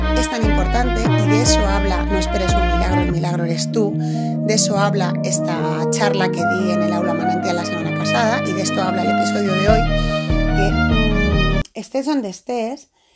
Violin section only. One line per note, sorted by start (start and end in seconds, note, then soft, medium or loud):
0.03 0.41 D#4 medium
0.03 0.42 D#5 medium
0.43 0.61 D4 medium
0.43 0.61 D5 medium
0.64 0.81 F#4 medium
0.64 0.82 F#5 medium
0.84 1.01 F4 medium
0.84 1.02 F5 medium
1.05 1.22 D#4 medium
1.05 1.23 D#5 medium
1.26 1.43 D4 loud
1.26 1.43 D5 medium
1.46 1.63 D#4 loud
1.46 1.64 D#5 medium
1.67 2.05 D4 medium
1.67 2.06 D5 medium
2.08 2.25 D#4 medium
2.08 2.26 D#5 medium
2.28 2.86 F4 loud
2.28 2.87 F5 medium
2.90 3.07 D4 medium
2.90 3.07 D5 medium
3.11 3.28 F5 loud
3.11 3.28 F6 medium
3.31 3.70 D#5 medium
3.31 3.70 D#6 medium
3.72 3.90 D5 medium
3.72 3.90 D6 medium
3.93 4.10 F#5 medium
3.93 4.11 F#6 medium
4.13 4.31 F5 medium
4.13 4.31 F6 medium
4.34 4.51 D#5 medium
4.34 4.51 D#6 medium
4.55 4.72 D5 medium
4.55 4.72 D6 medium
4.75 4.92 D#5 loud
4.75 4.93 D#6 medium
4.96 5.34 D5 medium
4.96 5.35 D6 medium
5.37 5.54 D#5 medium
5.37 5.54 D#6 medium
5.57 5.74 A#4 medium
5.57 5.75 A#5 medium
5.78 5.95 A#4 medium
5.78 5.95 A#5 medium
5.98 6.15 B4 medium
5.98 6.16 B5 medium
6.19 6.36 A#4 medium
6.19 6.36 A#5 medium
6.40 6.57 F5 medium
6.40 6.57 F6 medium
6.60 6.99 D#5 medium
6.60 6.99 D#6 medium
7.01 7.18 D5 medium
7.01 7.19 D6 medium
7.22 7.39 F#5 medium
7.22 7.40 F#6 medium
7.42 7.59 F5 medium
7.42 7.60 F6 soft
7.63 7.80 D#5 medium
7.63 7.80 D#6 medium
7.83 8.00 D5 medium
7.83 8.01 D6 medium
8.03 8.21 D#5 loud
8.03 8.21 D#6 medium
8.24 8.63 D5 medium
8.24 8.63 D6 medium
8.65 8.83 D#5 medium
8.65 8.83 D#6 medium
8.86 9.44 F5 medium
8.86 9.44 F6 medium
9.48 9.65 D#5 medium
9.48 9.65 D#6 medium
9.68 9.85 F5 loud
9.68 9.86 F6 medium
9.89 10.27 D#5 medium
9.89 10.28 D#6 medium
10.30 10.47 D5 medium
10.30 10.48 D6 medium
10.51 10.68 F#5 medium
10.51 10.68 F#6 medium
10.71 10.88 F5 medium
10.71 10.89 F6 medium
10.91 11.09 D#5 medium
10.91 11.09 D#6 medium
11.12 11.29 D5 medium
11.12 11.30 D6 medium
11.33 11.50 D#5 loud
11.33 11.50 D#6 medium
11.53 11.62 D5 medium
11.53 11.62 D6 medium